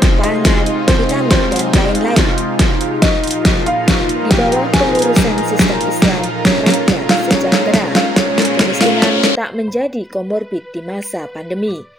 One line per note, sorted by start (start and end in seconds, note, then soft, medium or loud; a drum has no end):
0.00 2.99 C3 medium
0.00 2.99 G#3 medium
0.00 0.16 C4 medium
0.00 0.97 C4 medium
0.00 2.99 D#4 medium
0.00 7.50 D#4 medium
0.00 2.99 F4 medium
0.00 4.40 G#4 medium
0.00 0.16 C5 medium
0.00 0.97 D#5 medium
0.00 4.20 C6 medium
0.00 kick medium
0.00 snare soft
0.00 closed hi-hat medium
0.15 9.35 F5 medium
0.23 0.80 D#4 medium
0.23 0.80 D#5 medium
0.23 closed hi-hat medium
0.45 kick medium
0.45 snare soft
0.45 closed hi-hat medium
0.66 closed hi-hat medium
0.88 1.12 C4 medium
0.88 1.12 C5 medium
0.88 kick medium
0.88 snare soft
0.88 closed hi-hat medium
1.09 closed hi-hat medium
1.31 2.94 C4 medium
1.31 2.94 C5 medium
1.31 kick medium
1.31 snare medium
1.31 closed hi-hat medium
1.52 closed hi-hat soft
1.56 closed hi-hat medium
1.59 closed hi-hat medium
1.73 kick medium
1.73 snare medium
1.73 closed hi-hat medium
1.95 closed hi-hat medium
2.16 kick loud
2.16 snare medium
2.16 closed hi-hat medium
2.38 closed hi-hat medium
2.59 kick medium
2.59 snare medium
2.59 closed hi-hat medium
2.81 closed hi-hat medium
3.02 6.42 A#2 medium
3.02 6.42 F3 medium
3.02 3.59 D#4 medium
3.02 6.42 D#4 medium
3.02 9.35 F4 medium
3.02 3.59 D#5 medium
3.02 kick loud
3.02 snare medium
3.02 closed hi-hat medium
3.24 7.83 A#4 medium
3.24 closed hi-hat soft
3.27 closed hi-hat medium
3.31 closed hi-hat medium
3.45 kick medium
3.45 snare medium
3.45 closed hi-hat medium
3.66 4.23 F4 medium
3.66 4.23 F5 medium
3.66 closed hi-hat soft
3.78 9.35 A#5 medium
3.88 kick loud
3.88 snare medium
3.88 closed hi-hat medium
4.09 closed hi-hat soft
4.31 4.54 G4 medium
4.31 4.54 G5 medium
4.31 kick loud
4.31 snare medium
4.31 closed hi-hat medium
4.52 closed hi-hat medium
4.74 6.37 G#4 medium
4.74 6.37 G#5 medium
4.74 kick loud
4.74 snare medium
4.74 closed hi-hat medium
4.95 closed hi-hat soft
4.99 closed hi-hat medium
5.02 closed hi-hat medium
5.16 kick loud
5.16 snare medium
5.16 closed hi-hat medium
5.38 closed hi-hat soft
5.59 kick loud
5.59 snare medium
5.59 closed hi-hat medium
5.81 closed hi-hat medium
6.02 kick loud
6.02 snare medium
6.02 closed hi-hat medium
6.24 closed hi-hat medium
6.45 9.35 A#2 medium
6.45 9.35 G#3 medium
6.45 9.35 C#4 medium
6.45 7.01 C#4 medium
6.45 7.01 C#5 medium
6.45 kick loud
6.45 snare medium
6.45 closed hi-hat medium
6.45 riser medium
6.66 snare medium
6.66 closed hi-hat soft
6.70 closed hi-hat medium
6.74 9.35 G#4 medium
6.74 closed hi-hat medium
6.88 kick medium
6.88 snare medium
6.88 closed hi-hat medium
7.09 7.29 F4 medium
7.09 7.29 F5 medium
7.09 snare medium
7.09 open hi-hat medium
7.31 7.87 C#4 medium
7.31 7.87 C#5 medium
7.31 kick loud
7.31 snare medium
7.31 closed hi-hat medium
7.52 snare medium
7.52 closed hi-hat medium
7.74 kick loud
7.74 snare medium
7.74 closed hi-hat medium
7.95 8.15 F4 medium
7.95 8.15 F5 medium
7.95 snare medium
7.95 closed hi-hat soft
8.16 8.73 C#4 medium
8.16 8.73 C#5 medium
8.16 kick loud
8.16 snare medium
8.16 closed hi-hat medium
8.38 snare medium
8.38 closed hi-hat soft
8.42 closed hi-hat medium
8.45 closed hi-hat medium
8.59 kick loud
8.59 snare medium
8.59 closed hi-hat medium
8.81 9.01 F4 medium
8.81 9.01 F5 medium
8.81 snare medium
8.81 open hi-hat loud
9.02 9.35 C#4 medium
9.02 9.35 C#5 medium
9.02 kick loud
9.02 snare medium
9.02 closed hi-hat medium
9.24 snare medium
9.24 closed hi-hat medium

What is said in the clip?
pangan, vitamin, dan lain-lain. Di bawah pengurusan sistem Islam, rakyat sejahtera Kemiskinan tak menjadi komorbid di masa pandemi,